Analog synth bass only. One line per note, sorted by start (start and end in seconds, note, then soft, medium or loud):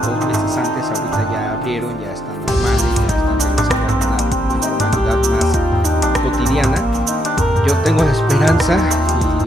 2.48 3.59 C2 loud
3.57 4.59 A#1 loud
4.93 5.37 C2 loud
5.41 6.04 D#2 loud
6.02 7.04 A#1 loud
7.38 7.82 F2 loud
7.86 8.49 A2 loud
8.47 9.46 D#2 loud